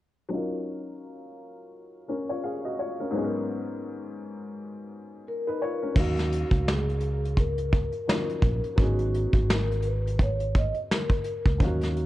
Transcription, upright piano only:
0.29 F#3 C#4 D#4
0.34 F4 A#4
2.08 C#4 A#4
2.29 F4 C#5
2.43 G#4 F5
2.65 F#4 D#5
2.79 F4 C#5
3.00 C#4 A#4
3.11 G#2 F#3 B3 C#4
3.16 D#4 G#4
3.24 A#4
5.47 D#4 B4
5.62 F4 C#5
5.82 C#4 A#4
5.94 F#3 C#4 D#4
5.99 A#4 F5
8.07 F3 C#4 D#4 F4 C#5
8.14 F#3
8.76 F#3 B3 C#4
8.81 D#4 G#4
11.58 F3 C#4 D#4
11.63 F#3 A#4 F5

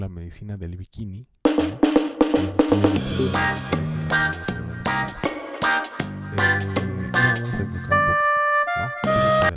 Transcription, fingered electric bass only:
2.97 C2
3.73 D#2
4.49 A#1
4.86 C2
6.01 G1
6.77 B1
7.53 F1
7.91 G1
9.04 C2

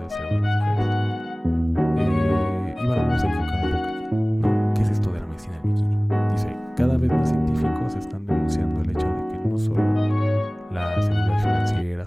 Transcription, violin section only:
0.11 D#5 D#6
0.44 F#5 F#6
0.63 G#4 G#5
0.77 F#5 F#6
1.97 D#5 D#6
2.11 C#5 C#6
2.77 D#5 D#6
3.10 F#5 F#6
3.28 G#4 G#5
3.44 F#5 F#6
9.96 D#5 D#6
10.12 C#5 C#6
10.79 D#5 D#6
11.11 F#5 F#6
11.30 G#4 G#5
11.44 F#5 F#6

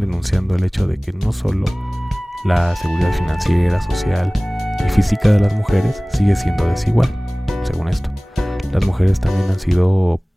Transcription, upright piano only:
3.01 C#4 F#4 A4
3.90 C#4 F#4 A4
4.79 C#4 F#4 A4
5.69 C#4 F#4 A4
5.95 F#4 A4
6.59 D4 F#4 B4
7.48 D4 F#4 B4
8.37 D4 F#4 B4
9.27 D4 F#4 B4
9.53 F#4 B4

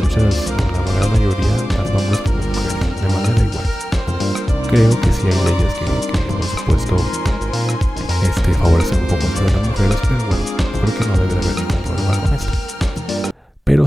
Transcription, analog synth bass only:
0.03 D2
0.46 C2
0.59 C2
0.74 C2
0.87 D1
1.15 G#1
1.42 D1
1.85 G#1
2.26 G1
2.69 F2
2.81 F2
2.96 F1
3.09 G2
4.07 F2
4.20 G2
4.48 C2
4.91 A#2
5.04 A#2
5.18 A#1
5.31 C3
5.59 G2
5.87 C3
6.29 G2
6.70 A#1
7.13 G#2
7.26 G#2
7.41 G#1
7.53 A#2
7.96 A#1
8.09 F2
8.24 A#1
8.37 A#1
8.92 D2
9.35 C2
9.48 C2
9.63 C2
9.76 D1
10.03 G#1
10.31 D1
10.74 G#1
11.15 G1
11.57 F2
11.70 F2
11.85 F1
11.98 G2
12.40 G1
13.09 G2
13.24 G2

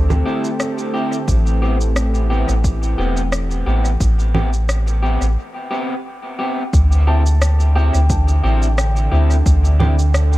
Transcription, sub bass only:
Already playing: D2
1.28 A1
2.48 A1
2.98 E1
3.66 A1
4.00 A1
5.21 A1
6.73 D2
7.94 D2
8.44 A1
9.12 D2
9.46 D2

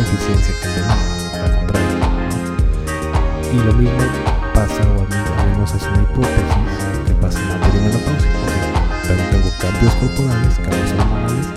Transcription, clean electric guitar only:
Already playing: D#4 F4 G#4 D#5
0.62 D#4 F4 G#4 D#5
1.32 D#4 F4 G#4 D#5
1.74 D#4 F4 G#4 C5
2.17 D#4 F4 G#4 C5
2.86 D#4 G4 A#4 C#5
3.57 D#4 G4 A#4 C#5
3.98 D#4 G4 A#4 C#5
4.41 D#4 G4 A#4 C#5
5.10 D#4 G4 A#4 C#5
5.81 D#4 G4 A#4 C#5
6.23 D#4 G4 A#4 C#5
6.51 muted clean electric guitar stroke
6.66 D#4 G4 A#4 C#5
7.35 D#4 F4 G#4 C5
8.05 D#4 F4 G#4 C5
8.47 D#4 F4 G#4 D#5
8.89 D#4 F4 G#4 D#5
9.59 D#4 F4 G#4 C5
10.30 D#4 F4 G#4 C5
10.71 D#4 F4 G#4 D#5
11.14 D#4 F4 G#4 D#5

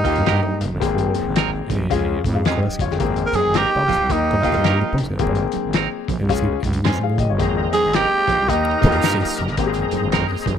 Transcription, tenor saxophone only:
Already playing: D#4
3.26 A#4
3.36 G#4
3.56 G4
4.11 D#4
7.74 G#4
7.95 G4
8.49 D#4

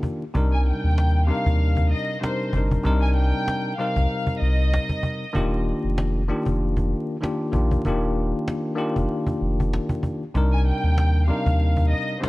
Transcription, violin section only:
0.52 G#5
0.67 G5
1.27 F5
1.91 D#5
2.23 C5
3.02 G#5
3.17 G5
3.79 F5
4.41 D#5
10.52 G#5
10.68 G5
11.27 F5
11.91 D#5
12.23 C5

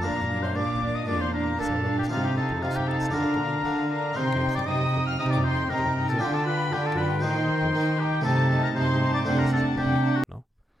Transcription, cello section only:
0.04 A#2
0.56 A#2
1.07 A#2
1.58 A#2
2.11 C3
2.62 C3
3.14 D3
3.66 D3
4.17 C3
4.69 C3
5.20 C3
5.71 C3
6.22 D3
6.74 D3
7.24 D#3
7.75 D#3
8.25 C3
8.76 C3
9.27 C3
9.78 C3

